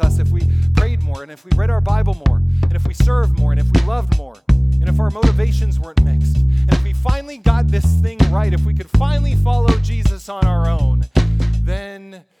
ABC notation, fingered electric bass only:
X:1
M:4/4
L:1/16
Q:"Swing 16ths" 1/4=81
K:C
V:1 name="Fingered electric bass" clef=bass
F,,,2 E,,,4 z2 F,,,2 G,,, z F,,,3 z | C,,2 B,,,4 z2 C,,2 D,, z C,,3 z | D,,2 C,,4 z2 D,,2 E,, z D,,3 z | A,,,2 G,,,4 z2 A,,,2 B,,, z A,,,3 z |]